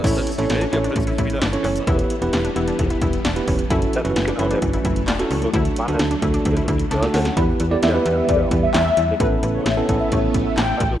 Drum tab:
CC |x---------------|----------------|----------------|----------------|
HH |-xxxxxxxxxxxxxox|xxxxxxxxxxxxxxox|xxxxxxxxxxxxxxox|xxxxxxxxxxxxxxox|
CP |----------------|----------------|------------x---|----------------|
SD |----o-------o---|----o-------o---|----o-------o---|----o-------oooo|
BD |o-------o-o-----|o-------o-o---o-|o-------o-o-----|o-----o-o-o-----|

CC |----------------|----------------|
HH |x-x-x-x-x-x-x-x-|x-x-x-x-x-x-x-x-|
CP |------------x---|------------x---|
SD |----o-------o---|----o-------o---|
BD |o-------o-o-----|o-----o-o-o---o-|